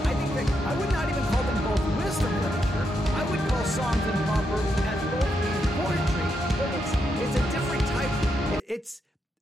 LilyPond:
<<
  \new Staff \with { instrumentName = "Tonewheel organ" } { \time 4/4 \key des \lydian \tempo 4 = 139 ees'8 des'8 f'4 f'4. ees'8~ | ees'4 aes'8 f'8 f'8 ees'4 g'8 | bes'8 g'2. g'8 | aes'8 aes'8 f'8 f'2 ees'8~ |
ees'8 des'8 f'4 f'4. ees'8 | }
  \new Staff \with { instrumentName = "Distorted electric guitar" } { \time 4/4 \key des \lydian r1 | r1 | r1 | <f c' f' aes'>8 <f c' f' aes'>8 <f c' f' aes'>8 <f c' f' aes'>8 <f c' f' aes'>8 <f c' f' aes'>8 <f c' f' aes'>8 <f c' f' aes'>8 |
<des aes des' f' aes'>8 <des aes des' f' aes'>8 <des aes des' f' aes'>8 <des aes des' f' aes'>8 <des aes des' f' aes'>8 <des aes des' f' aes'>8 <des aes des' f' aes'>8 <aes, ees aes c' ees' aes'>8 | }
  \new Staff \with { instrumentName = "Overdriven electric guitar" } { \time 4/4 \key des \lydian <des aes des' f' aes'>8 <des aes des' f' aes'>8 <des aes des' f' aes'>8 <des aes des' f' aes'>8 <des aes des' f' aes'>8 <des aes des' f' aes'>8 <des aes des' f' aes'>8 <aes, ees aes c' ees' aes'>8 | <aes, ees aes c' ees' aes'>8 <aes, ees aes c' ees' aes'>8 <aes, ees aes c' ees' aes'>8 <aes, ees aes c' ees' aes'>8 <aes, ees aes c' ees' aes'>8 <aes, ees aes c' ees' aes'>8 <aes, ees aes c' ees' aes'>8 <ees g bes ees' g'>8 | <ees g bes ees' g'>8 <ees g bes ees' g'>8 <ees g bes ees' g'>8 <ees g bes ees' g'>8 <ees g bes ees' g'>8 <ees g bes ees' g'>8 <ees g bes ees' g'>8 <ees g bes ees' g'>8 | <f c' f' aes'>8 <f c' f' aes'>8 <f c' f' aes'>8 <f c' f' aes'>8 <f c' f' aes'>8 <f c' f' aes'>8 <f c' f' aes'>8 <f c' f' aes'>8 |
<des aes des' f' aes'>8 <des aes des' f' aes'>8 <des aes des' f' aes'>8 <des aes des' f' aes'>8 <des aes des' f' aes'>8 <des aes des' f' aes'>8 <des aes des' f' aes'>8 <aes, ees aes c' ees' aes'>8 | }
  \new Staff \with { instrumentName = "Picked electric bass" } { \clef bass \time 4/4 \key des \lydian des,16 des8 r16 des,16 r16 des8 r16 aes,,8. des,8 aes,,8~ | aes,,8 f,,16 r16 aes,,16 aes,,16 f,8 r16 aes,,16 r16 aes,,8 r16 ees,8~ | ees,16 ees8 r16 ees,16 r16 ees8 r16 bes,,8. ees,4 | f,8 ees,16 r16 f,16 f,16 ees8 r16 f,16 r16 f,8 r8. |
des,16 des8 r16 des,16 r16 des8 r16 aes,,8. des,8 aes,,8 | }
  \new DrumStaff \with { instrumentName = "Drums" } \drummode { \time 4/4 <hh bd>8 hh16 hh16 <hh bd sn>8 hh16 hh16 <hh bd>8 hh16 hh16 <hh bd sn>8 hh8 | <hh bd>8 hh16 hh16 <hh bd sn>8 hh16 hh16 <hh bd>8 hh16 hh16 <hh bd sn>8 hh16 hh16 | <hh bd>16 sn16 hh16 hh16 <hh bd sn>8 hh16 hh16 <hh bd>8 hh16 hh16 <hh bd sn>8 hh8 | <hh bd>16 sn16 hh16 hh16 <hh bd sn>8 hh16 hh16 <hh bd>8 hh16 hh16 <hh bd sn>8 hh16 hh16 |
<hh bd>8 hh16 hh16 <hh bd sn>8 hh16 hh16 <hh bd>8 hh16 hh16 <hh bd sn>8 hh8 | }
>>